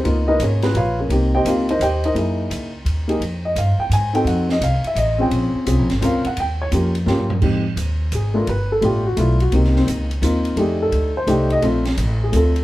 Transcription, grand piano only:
0.03 1.02 A#3 medium
0.03 0.62 B3 medium
0.03 0.27 D#4 medium
0.03 0.62 F4 medium
0.28 0.40 D#4 medium
0.28 0.40 A#4 medium
0.28 0.40 B4 medium
0.28 0.40 D#5 medium
0.43 0.64 C#4 medium
0.43 0.62 G#4 medium
0.43 0.64 A#4 medium
0.43 0.64 C#5 medium
0.63 0.75 B3 medium
0.63 0.75 F4 medium
0.63 0.75 G#4 medium
0.63 0.75 B4 medium
0.77 0.98 F4 medium
0.77 0.98 B4 medium
0.77 0.98 C#5 medium
0.77 0.98 F5 medium
1.00 1.11 C#4 medium
1.00 1.11 G#4 medium
1.00 1.11 A#4 medium
1.00 1.11 C#5 medium
1.10 1.44 A#3 medium
1.10 1.44 C4 soft
1.10 1.45 D#4 medium
1.10 1.34 G4 medium
1.35 1.46 G4 medium
1.35 1.46 C5 medium
1.35 1.46 D#5 medium
1.35 1.46 G5 medium
1.45 1.66 A#3 medium
1.45 1.66 C4 medium
1.45 1.66 D#4 medium
1.45 1.69 F4 medium
1.45 1.67 G4 medium
1.45 1.69 F5 medium
1.70 1.81 D#4 medium
1.70 1.81 A#4 medium
1.70 1.81 C5 medium
1.70 1.81 D#5 medium
1.82 2.04 G4 medium
1.82 2.04 C5 medium
1.82 2.04 D#5 medium
1.82 2.03 G5 medium
2.05 2.12 D#4 medium
2.05 2.12 A#4 medium
2.05 2.12 C5 medium
2.05 2.12 D#5 medium
2.15 2.69 A#3 medium
2.15 2.69 D#4 medium
2.15 2.69 E4 medium
2.15 2.70 G#4 medium
3.08 3.19 A#3 medium
3.08 3.19 D#4 medium
3.08 3.20 G4 medium
3.08 3.20 G#4 medium
3.45 3.56 D#5 medium
3.58 3.79 F5 medium
3.80 3.91 G5 medium
3.93 4.14 G#5 medium
4.13 4.58 C4 medium
4.13 4.59 D#4 medium
4.13 4.59 F#4 medium
4.13 4.59 A4 medium
4.13 4.26 G5 medium
4.27 4.49 F#5 medium
4.52 4.62 D#5 medium
4.64 4.85 F5 medium
4.87 4.97 E5 medium
4.98 5.19 D#5 medium
5.18 5.63 C4 medium
5.18 5.64 C#4 medium
5.18 5.64 F4 medium
5.18 5.65 G#4 medium
5.18 5.53 G5 medium
5.65 5.86 C4 medium
5.65 5.87 C#4 medium
5.65 5.87 F4 medium
5.65 5.87 G#4 medium
6.01 6.22 C4 medium
6.01 6.22 C#4 medium
6.01 6.22 F4 medium
6.01 6.23 A#4 medium
6.05 6.26 F5 medium
6.27 6.37 F#5 medium
6.40 6.60 G5 medium
6.62 6.68 C#5 medium
6.71 6.92 A#3 medium
6.71 6.92 C#4 medium
6.71 6.93 F4 medium
6.71 6.93 G4 medium
7.06 7.27 A#3 medium
7.06 7.27 C#4 medium
7.06 7.28 F4 medium
7.06 7.28 G4 medium
7.41 7.62 G#3 medium
7.41 7.62 C4 medium
7.41 7.63 D#4 medium
7.41 7.63 G4 medium
8.15 8.36 G#4 medium
8.34 8.45 A3 medium
8.34 8.46 B3 medium
8.34 8.46 D4 medium
8.34 8.46 F4 medium
8.34 8.48 A#4 medium
8.49 8.70 B4 medium
8.72 8.83 A4 medium
8.81 9.02 A3 medium
8.81 9.03 B3 medium
8.81 9.03 D4 medium
8.81 9.03 F4 medium
8.81 9.05 G4 medium
9.06 9.18 F#4 medium
9.16 9.37 A3 medium
9.16 9.38 B3 medium
9.16 9.38 D4 soft
9.16 9.38 E4 medium
9.16 9.40 F4 medium
9.42 9.53 F#4 medium
9.52 10.06 A#3 medium
9.52 9.76 C4 medium
9.52 10.06 D#4 medium
9.52 10.07 G4 medium
9.78 9.84 C4 medium
10.22 10.57 A#3 medium
10.22 10.58 C4 medium
10.22 10.57 D#4 medium
10.22 10.58 F4 medium
10.57 11.11 A3 medium
10.57 11.11 D4 medium
10.57 11.11 D#4 medium
10.57 11.12 G4 medium
10.57 10.81 G#4 medium
10.82 11.14 A4 medium
11.17 11.49 C5 medium
11.27 11.61 A3 medium
11.27 11.62 D4 medium
11.27 11.63 D#4 medium
11.27 11.64 G4 medium
11.53 11.63 D#5 loud
11.62 11.83 A3 medium
11.62 11.83 C4 medium
11.62 11.84 D4 medium
11.62 11.84 F4 medium
12.24 12.34 G#4 medium
12.32 12.53 A3 medium
12.32 12.53 C4 soft
12.32 12.54 D4 soft
12.32 12.54 F4 medium
12.36 12.64 A4 medium

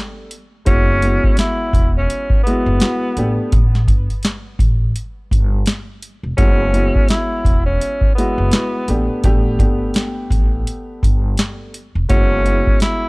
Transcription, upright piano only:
0.00 0.30 A3 medium
0.00 0.31 B3 medium
0.00 0.31 D4 medium
0.00 0.31 G4 loud
0.65 0.99 G#3 loud
0.65 1.00 B3 medium
0.65 1.00 E4 medium
0.65 1.00 F#4 loud
1.03 2.36 G#3 medium
1.03 2.36 B3 medium
1.03 2.36 E4 medium
1.03 2.37 F#4 loud
2.46 2.78 G#3 loud
2.46 2.79 B3 loud
2.46 2.79 E4 medium
2.46 2.79 F#4 loud
2.80 3.14 G#3 medium
2.80 3.14 B3 medium
2.80 3.14 E4 medium
2.80 3.14 F#4 medium
3.18 3.51 A3 medium
3.18 3.51 B3 medium
3.18 3.51 D4 medium
3.18 3.51 G4 medium
6.37 6.71 G#3 medium
6.37 6.71 B3 medium
6.37 6.71 E4 medium
6.37 6.71 F#4 loud
6.74 8.07 G#3 medium
6.74 8.07 B3 medium
6.74 8.08 E4 medium
6.74 8.08 F#4 loud
8.17 8.50 G#3 loud
8.17 8.50 B3 medium
8.17 8.50 E4 medium
8.17 8.50 F#4 loud
8.51 8.85 G#3 medium
8.51 8.85 B3 medium
8.51 8.85 E4 medium
8.51 8.86 F#4 loud
8.89 9.22 A3 medium
8.89 9.22 B3 medium
8.89 9.22 D4 medium
8.89 9.22 G4 medium
9.24 9.58 A3 loud
9.24 9.58 B3 medium
9.24 9.58 D4 medium
9.24 9.58 G4 loud
9.59 11.73 A3 medium
9.59 11.73 B3 medium
9.59 11.74 D4 medium
9.59 11.74 G4 loud
12.09 12.43 G#3 medium
12.09 12.43 B3 medium
12.09 12.43 E4 medium
12.09 12.43 F#4 loud
12.45 13.09 G#3 medium
12.45 13.09 B3 medium
12.45 13.09 E4 medium
12.45 13.09 F#4 loud

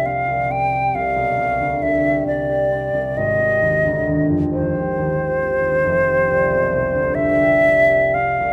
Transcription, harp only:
0.00 1.63 F1 soft
0.00 0.26 C2 soft
0.00 1.16 A3 soft
0.00 0.71 G4 soft
0.05 0.48 C4 soft
0.28 0.94 C2 soft
0.50 2.70 C4 soft
0.73 2.03 G4 soft
0.95 1.37 C2 soft
1.16 1.54 B1 soft
1.38 1.81 C2 soft
1.60 1.97 D2 soft
1.83 2.26 C2 soft
2.04 2.48 G4 soft
2.27 2.92 C2 soft
2.49 3.38 G4 soft
2.72 5.41 C4 soft
2.94 3.20 C2 soft
3.17 5.89 G#1 soft
3.39 4.74 G4 soft
3.62 4.06 D#2 soft
3.85 4.23 D2 soft
4.07 4.52 D#2 soft
4.29 4.68 F2 soft
4.53 4.96 D#2 soft
4.75 5.18 G4 soft
4.98 5.63 D#2 soft
5.20 6.07 G4 soft
5.42 8.14 C4 soft
5.64 5.89 D#2 soft
5.85 8.52 F1 soft
6.08 7.38 G4 soft
6.29 6.71 C2 soft
6.50 6.86 B1 soft
6.72 7.15 C2 soft
6.94 7.31 D2 soft
7.16 7.63 C2 soft
7.39 7.88 G4 soft
7.64 8.39 C2 soft
7.89 8.52 G4 soft
8.15 8.52 C4 soft
8.40 8.52 C2 soft

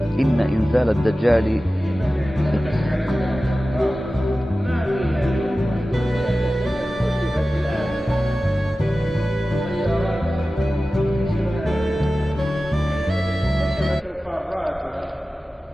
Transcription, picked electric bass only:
0.00 0.16 A1 medium
0.23 0.51 D2 medium
0.59 1.01 D2 medium
1.30 1.58 D2 medium
1.65 2.03 F#2 medium
2.01 2.30 C#2 medium
2.36 2.65 D2 medium
2.72 3.08 A1 medium
3.08 3.36 C2 medium
3.43 3.86 C2 medium
4.14 4.43 C2 medium
4.50 4.65 G2 medium
4.68 4.82 E2 medium
5.04 5.18 D2 medium
5.21 5.36 C2 medium
5.57 5.86 A1 medium
5.92 6.21 B1 medium
6.29 6.72 B1 medium
7.00 7.29 B1 medium
7.36 7.72 D2 medium
7.72 8.01 A1 medium
8.07 8.36 B1 medium
8.43 8.72 G1 medium
8.80 9.08 A1 medium
9.15 9.58 A1 medium
9.86 10.15 A1 medium
10.22 10.50 E2 medium
10.57 10.86 C#2 medium
10.93 11.22 B1 medium
11.29 11.57 A1 medium
11.65 11.93 D2 loud
12.00 12.43 D2 medium
12.72 13.00 D2 medium
13.07 13.44 F#2 medium
13.43 13.72 C#2 medium
13.78 14.02 D2 medium

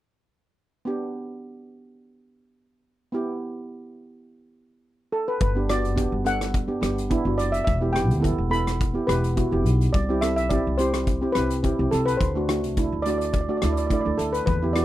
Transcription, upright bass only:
5.41 5.84 G1 medium
5.84 6.06 F#1 medium
6.12 6.67 G1 medium
6.82 7.16 G1 medium
7.25 7.38 G1 medium
7.38 7.61 F#1 medium
7.68 8.10 E1 medium
8.10 8.33 D2 medium
8.38 8.93 E1 medium
9.08 9.42 E1 medium
9.52 9.65 E1 medium
9.65 9.88 B1 medium
9.94 10.38 C2 medium
10.38 10.60 B1 medium
10.67 11.21 C2 medium
11.36 11.70 C2 medium
11.79 11.89 C2 medium
11.92 12.14 C2 medium
12.21 12.64 D2 medium
12.64 12.86 C2 medium
12.92 13.47 D2 medium
13.63 13.96 D2 medium
14.06 14.16 D2 medium
14.19 14.41 D2 medium
14.47 14.85 E2 medium

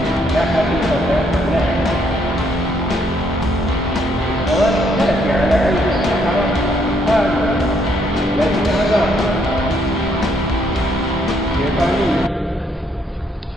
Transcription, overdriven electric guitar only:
0.00 0.27 C3 medium
0.00 0.27 E4 medium
0.05 0.29 G3 medium
0.05 0.30 C4 medium
0.27 0.80 F2 medium
0.27 0.80 C3 loud
0.27 0.59 F3 loud
0.27 0.57 A3 loud
0.31 0.54 C4 loud
0.54 0.84 A3 medium
0.54 0.84 C4 medium
0.59 0.82 F3 medium
0.81 1.85 F2 loud
0.81 1.84 C3 loud
0.81 1.62 F3 loud
0.81 1.60 A3 loud
0.85 1.57 C4 loud
1.58 1.87 A3 medium
1.58 1.88 C4 medium
1.63 1.86 F3 medium
1.85 2.36 C3 medium
1.85 2.14 F3 medium
1.85 2.12 A3 medium
1.90 2.10 C4 medium
2.11 2.38 A3 medium
2.11 2.39 C4 medium
2.16 2.37 F3 medium
2.36 2.88 F2 loud
2.36 2.89 C3 loud
2.36 2.67 F3 loud
2.36 2.65 A3 loud
2.40 2.63 C4 loud
2.64 2.91 A3 medium
2.64 2.92 C4 medium
2.69 2.90 F3 medium
2.89 3.94 F2 medium
2.89 3.92 C3 loud
2.89 3.71 F3 loud
2.89 3.69 A3 loud
2.94 3.67 C4 loud
3.68 3.94 F3 medium
3.68 3.95 A3 medium
3.68 3.97 C4 medium
3.93 4.44 C3 medium
3.93 4.21 F3 medium
3.93 4.20 A3 medium
3.98 4.17 C4 medium
4.19 4.45 A3 medium
4.19 4.44 C4 medium
4.23 4.46 F3 medium
4.44 4.96 G2 medium
4.44 4.96 D3 loud
4.44 4.75 G3 medium
4.44 4.73 B3 medium
4.49 4.71 D4 loud
4.71 4.98 G3 medium
4.71 5.00 B3 medium
4.71 5.00 D4 medium
4.97 6.02 G2 loud
4.97 6.00 D3 loud
4.97 5.80 G3 loud
4.97 5.76 B3 loud
5.01 5.73 D4 loud
5.75 6.03 B3 medium
5.75 6.04 D4 medium
5.80 6.01 G3 medium
6.01 6.54 D3 medium
6.01 6.31 G3 medium
6.01 6.28 B3 medium
6.05 6.26 D4 medium
6.27 6.55 B3 medium
6.27 6.56 D4 medium
6.32 6.55 G3 medium
6.53 7.05 G2 loud
6.53 7.06 D3 loud
6.53 6.83 G3 loud
6.53 6.81 B3 loud
6.58 6.79 D4 loud
6.80 7.08 G3 medium
6.80 7.08 B3 medium
6.80 7.09 D4 medium
7.06 8.12 G2 loud
7.06 8.09 D3 loud
7.06 7.87 G3 loud
7.06 7.85 B3 loud
7.11 7.83 D4 loud
7.84 8.11 G3 medium
7.84 8.12 B3 medium
7.84 8.13 D4 medium
8.11 8.63 D3 medium
8.11 8.41 G3 medium
8.11 8.39 B3 medium
8.11 8.37 D4 medium
8.38 8.64 B3 medium
8.38 8.63 D4 medium
8.43 8.65 G3 medium
8.64 8.89 C3 loud
8.64 8.91 E3 loud
8.64 8.91 G3 loud
8.64 8.92 C4 loud
8.64 8.93 E4 loud
8.89 9.16 C3 medium
8.89 9.18 E3 medium
8.89 9.18 G3 medium
8.89 9.19 C4 medium
8.93 9.20 E4 medium
9.17 9.42 C3 medium
9.17 9.43 E3 medium
9.17 9.44 G3 loud
9.17 9.45 C4 loud
9.17 9.45 E4 loud
9.42 9.68 C3 medium
9.42 9.68 E3 medium
9.42 9.69 G3 medium
9.42 9.71 C4 medium
9.42 9.71 E4 loud
9.69 9.94 C3 loud
9.69 9.95 E3 loud
9.69 9.95 G3 loud
9.69 9.97 C4 loud
9.69 9.97 E4 loud
9.95 10.19 C3 medium
9.95 10.21 E3 medium
9.95 10.21 G3 medium
9.95 10.23 C4 loud
9.95 10.23 E4 loud
10.21 10.47 C3 loud
10.21 10.48 E3 loud
10.21 10.48 G3 loud
10.21 10.50 C4 loud
10.21 10.50 E4 loud
10.48 10.72 C3 medium
10.48 10.73 E3 medium
10.48 10.74 G3 medium
10.48 10.75 C4 medium
10.48 10.75 E4 loud
10.73 10.99 C3 medium
10.73 11.00 E3 loud
10.73 11.00 G3 loud
10.73 11.03 C4 loud
10.73 11.02 E4 loud
11.00 11.25 C3 medium
11.00 11.27 E3 medium
11.00 11.28 G3 medium
11.00 11.29 C4 medium
11.00 11.29 E4 medium
11.26 11.51 C3 loud
11.26 11.52 E3 medium
11.26 11.52 G3 loud
11.26 11.54 C4 loud
11.26 11.53 E4 loud
11.52 11.76 C3 medium
11.52 11.78 E3 medium
11.52 11.78 G3 medium
11.52 11.80 C4 loud
11.52 11.80 E4 loud
11.78 12.04 C3 loud
11.78 12.05 E3 loud
11.78 12.06 G3 loud
11.78 12.07 C4 loud
11.78 12.07 E4 loud
12.06 12.27 C3 medium
12.06 12.27 E3 medium
12.06 12.27 G3 medium
12.06 12.27 C4 loud
12.06 12.27 E4 loud

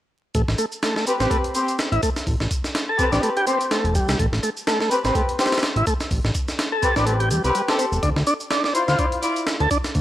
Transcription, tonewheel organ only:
0.35 0.42 A3 medium
0.58 0.65 A3 loud
0.83 0.95 A3 medium
0.96 1.05 A3 medium
1.20 1.30 C4 medium
1.30 1.37 A3 medium
1.92 2.01 E4 medium
2.03 2.10 A3 loud
2.89 3.11 A4 medium
3.12 3.21 D4 loud
3.23 3.30 A3 loud
3.37 3.46 G4 medium
3.47 3.58 C4 medium
3.71 3.94 A3 medium
3.95 4.18 G3 medium
4.19 4.26 A3 medium
4.43 4.50 A3 loud
4.67 4.79 A3 medium
4.81 4.90 A3 medium
5.05 5.15 C4 medium
5.16 5.22 A3 medium
5.77 5.85 E4 medium
5.87 5.94 A3 loud
6.72 6.95 A4 medium
6.96 7.05 D4 loud
7.06 7.13 A3 loud
7.20 7.29 G4 medium
7.31 7.42 G3 medium
7.55 7.62 G3 medium
7.79 7.86 C4 medium
8.03 8.10 D4 medium
8.27 8.34 D4 loud
8.51 8.63 D4 medium
8.65 8.73 D4 medium
8.88 8.98 F4 medium
8.99 9.06 D4 medium
9.61 9.69 A4 medium
9.71 9.78 D4 loud

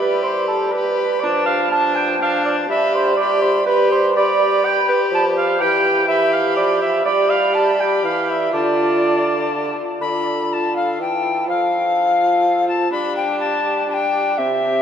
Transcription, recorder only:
0.00 0.74 B5 medium
0.76 1.25 B5 medium
1.24 1.72 A5 medium
1.73 2.21 A5 medium
2.22 2.69 A5 medium
2.70 3.17 B5 medium
3.20 3.67 B5 medium
3.68 4.14 B5 medium
4.15 5.30 B5 medium
5.61 6.06 B5 medium
6.08 7.04 B5 medium
7.05 8.50 B5 medium
8.54 9.74 A5 medium
10.01 10.54 B5 medium
10.53 10.75 A5 medium
10.76 10.99 F5 medium
11.01 11.47 G5 medium
11.49 12.67 F5 medium
12.68 12.91 A5 medium
12.92 13.16 B5 medium
13.16 13.39 G5 medium
13.40 13.88 A5 medium
13.90 14.39 G5 medium
13.90 13.95 A5 medium
14.37 14.81 E5 medium

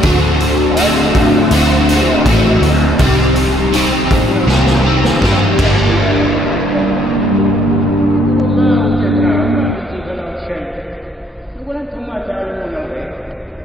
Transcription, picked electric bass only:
0.03 1.26 D2 medium
1.51 2.13 D2 medium
2.26 2.56 A1 medium
2.61 2.92 D2 medium
2.99 4.22 C2 medium
4.47 5.09 C2 medium
5.22 5.52 G2 medium
5.59 9.65 G1 medium

